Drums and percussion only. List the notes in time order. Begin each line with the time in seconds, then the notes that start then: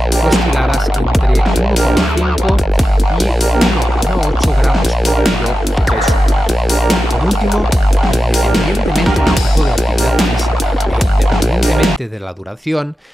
0.12 open hi-hat
0.32 snare, closed hi-hat
0.53 closed hi-hat
0.74 closed hi-hat
0.94 closed hi-hat
1.15 kick, closed hi-hat
1.35 closed hi-hat
1.46 snare
1.56 closed hi-hat
1.76 open hi-hat
1.97 snare, closed hi-hat
2.17 closed hi-hat
2.38 closed hi-hat
2.49 kick
2.59 kick, closed hi-hat
2.79 kick, closed hi-hat, ride
3.00 closed hi-hat
3.20 closed hi-hat, ride
3.41 open hi-hat
3.61 snare, closed hi-hat, ride
3.82 closed hi-hat
4.02 closed hi-hat, ride
4.23 closed hi-hat
4.43 kick, closed hi-hat, ride
4.64 closed hi-hat
4.75 snare
4.85 closed hi-hat, ride
5.05 open hi-hat
5.26 snare, closed hi-hat, ride
5.46 closed hi-hat
5.67 closed hi-hat, ride
5.77 kick
5.87 kick, closed hi-hat
6.08 kick, closed hi-hat, ride
6.28 closed hi-hat
6.49 closed hi-hat, ride
6.70 open hi-hat
6.90 snare, closed hi-hat, ride
7.11 closed hi-hat
7.31 closed hi-hat, ride
7.52 closed hi-hat
7.72 kick, closed hi-hat, ride
7.93 closed hi-hat
8.03 snare
8.13 closed hi-hat, ride
8.34 open hi-hat
8.54 snare, closed hi-hat, ride
8.75 closed hi-hat
8.96 snare, closed hi-hat, ride
9.06 kick, snare
9.16 kick, closed hi-hat
9.27 snare
9.37 kick, closed hi-hat, crash, ride
9.57 closed hi-hat
9.78 closed hi-hat, ride
9.98 open hi-hat
10.19 snare, closed hi-hat, ride
10.39 closed hi-hat
10.60 closed hi-hat, ride
10.80 closed hi-hat
11.01 kick, closed hi-hat, ride
11.22 closed hi-hat
11.32 snare
11.42 closed hi-hat, ride
11.63 open hi-hat
11.83 snare, closed hi-hat, ride